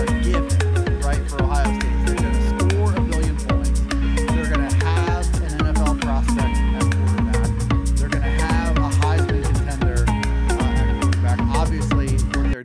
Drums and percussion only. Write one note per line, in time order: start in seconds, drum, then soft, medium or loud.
0.08 kick loud
0.08 cabasa medium
0.23 cabasa soft
0.50 cabasa medium
0.60 finger snap medium
0.60 cabasa medium
0.76 cabasa soft
0.87 kick loud
1.02 cabasa medium
1.13 kick medium
1.13 cabasa medium
1.29 cabasa soft
1.39 kick loud
1.55 cabasa medium
1.65 cabasa soft
1.81 finger snap medium
1.81 cabasa soft
2.07 cabasa medium
2.18 kick loud
2.18 cabasa medium
2.33 cabasa soft
2.60 cabasa medium
2.70 finger snap medium
2.70 cabasa medium
2.86 cabasa soft
2.97 kick loud
3.12 cabasa medium
3.23 kick medium
3.23 cabasa medium
3.39 cabasa soft
3.50 kick loud
3.65 cabasa medium
3.75 cabasa soft
3.91 finger snap medium
3.91 cabasa soft
4.18 cabasa medium
4.28 kick loud
4.28 cabasa medium
4.44 cabasa soft
4.70 cabasa medium
4.81 finger snap medium
4.81 cabasa medium
4.96 cabasa soft
5.07 kick loud
5.23 cabasa medium
5.33 kick medium
5.33 cabasa medium
5.49 cabasa soft
5.60 kick loud
5.76 cabasa medium
5.86 cabasa soft
6.02 finger snap medium
6.02 kick medium
6.02 cabasa soft
6.28 cabasa medium
6.39 kick loud
6.39 cabasa medium
6.55 cabasa soft
6.80 mid tom medium
6.80 darbuka ka medium
6.80 cabasa medium
6.92 finger snap medium
6.92 cabasa soft
7.07 darbuka tek medium
7.07 cabasa soft
7.18 kick medium
7.18 darbuka ka soft
7.34 darbuka tek medium
7.34 darbuka dum loud
7.34 cabasa medium
7.44 kick medium
7.44 mid tom medium
7.44 cabasa medium
7.60 darbuka ka medium
7.60 darbuka dum medium
7.60 cabasa soft
7.70 kick loud
7.70 darbuka tek soft
7.70 darbuka dum medium
7.86 cabasa medium
7.97 cabasa soft
8.13 finger snap medium
8.13 mid tom medium
8.13 darbuka ka soft
8.13 cabasa soft
8.24 darbuka tek medium
8.39 cabasa medium
8.50 kick loud
8.50 cabasa soft
8.65 cabasa soft
8.76 mid tom medium
8.76 darbuka tek soft
8.92 darbuka ka soft
8.92 cabasa medium
9.02 finger snap medium
9.02 cabasa soft
9.18 darbuka tek medium
9.18 cabasa soft
9.29 kick loud
9.29 darbuka ka soft
9.44 mid tom medium
9.44 darbuka tek medium
9.44 darbuka dum medium
9.44 cabasa medium
9.55 kick medium
9.55 cabasa medium
9.71 cabasa soft
9.81 kick loud
9.97 darbuka dum medium
9.97 cabasa medium
10.07 mid tom medium
10.07 cabasa soft
10.23 finger snap medium
10.23 cabasa soft
10.49 cabasa medium
10.60 kick loud
10.60 cabasa soft
10.76 mid tom medium
10.76 cabasa soft
11.02 darbuka ka soft
11.02 cabasa medium
11.13 finger snap medium
11.13 cabasa soft
11.29 darbuka tek medium
11.29 cabasa soft
11.39 kick medium
11.39 mid tom medium
11.39 darbuka ka medium
11.55 darbuka tek medium
11.55 darbuka dum medium
11.55 cabasa medium
11.65 kick medium
11.65 cabasa medium
11.81 darbuka ka medium
11.81 darbuka dum medium
11.81 cabasa soft
11.91 kick loud
11.91 darbuka tek soft
11.91 darbuka dum medium
12.08 mid tom medium
12.08 cabasa medium
12.18 cabasa soft
12.34 finger snap medium
12.34 darbuka ka medium
12.34 cabasa soft
12.45 darbuka tek medium